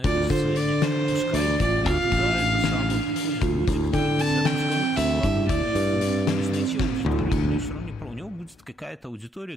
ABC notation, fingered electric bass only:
X:1
M:7/8
L:1/16
Q:1/4=116
K:Dm
V:1 name="Fingered electric bass" clef=bass
D,,2 D,8 D,,2 A,,,2 | D,, z A,,,8 z2 D,,2 | D,,2 D,8 D,,2 G,,2 | D,, z G,,8 z2 D,,2 |
D,,2 z12 |]